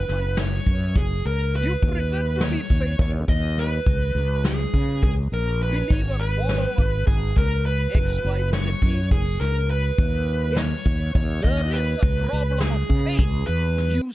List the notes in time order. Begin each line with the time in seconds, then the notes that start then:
Already playing: B4
0.08 F#1, snare, closed hi-hat
0.37 C#5, snare, closed hi-hat
0.66 F#2, kick, closed hi-hat
0.95 F#1 G#4, kick, closed hi-hat
1.25 C#2 A#4, closed hi-hat
1.53 B4, closed hi-hat
1.82 D#2, kick, closed hi-hat
2.12 closed hi-hat
2.41 C#5, snare, closed hi-hat
2.70 D#2, kick, closed hi-hat
2.99 D#2 C#5, kick, closed hi-hat
3.28 D#2 D#5, kick, closed hi-hat
3.58 B4, snare, closed hi-hat
3.87 C#2, kick, closed hi-hat
4.15 C#2, closed hi-hat
4.45 G#4, snare, closed hi-hat
4.74 C#3, kick, closed hi-hat
5.02 C#2 G#4, kick, closed hi-hat
5.32 A#1 A#4, closed hi-hat
5.61 B4, closed hi-hat
5.90 G#1 C#5, kick, closed hi-hat
6.20 B4, closed hi-hat
6.49 snare, closed hi-hat
6.78 G#1, kick, closed hi-hat
7.07 G#1 G#4, kick, closed hi-hat
7.36 C#2 A#4, kick, snare, closed hi-hat
7.66 B4, closed hi-hat
7.95 F#1, kick, closed hi-hat
8.24 F#1, closed hi-hat
8.53 C#5, snare, closed hi-hat
8.82 F#2, kick, closed hi-hat
9.11 F#1 G#4, kick, closed hi-hat
9.40 C#2 A#4, snare, closed hi-hat
9.69 B4, closed hi-hat
9.98 D#2, kick, closed hi-hat
10.27 closed hi-hat
10.56 C#5, snare, closed hi-hat
10.85 D#2, kick, closed hi-hat
11.14 D#2 C#5, kick, closed hi-hat
11.44 D#2 D#5, kick, closed hi-hat
11.73 B4, closed hi-hat
12.02 C#2, kick, closed hi-hat
12.32 C#2, closed hi-hat
12.60 G#4, snare, closed hi-hat
12.89 C#3, kick, closed hi-hat
13.18 C#2 G#4, kick, closed hi-hat
13.47 E2 B4, closed hi-hat
13.77 snare, closed hi-hat